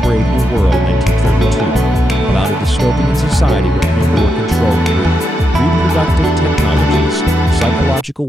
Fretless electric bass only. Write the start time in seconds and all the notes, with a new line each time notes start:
0.03 B1
0.56 B1
1.06 A1
1.75 B1
2.29 B1
2.79 B1
3.32 B1
3.82 E2
4.51 E2
5.04 E2
5.54 E2
6.08 E2
6.58 D2
7.26 E2
7.80 E2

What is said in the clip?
Brave New World in 1932 about a dystopian society where people were controlled through reproductive technologies, psychological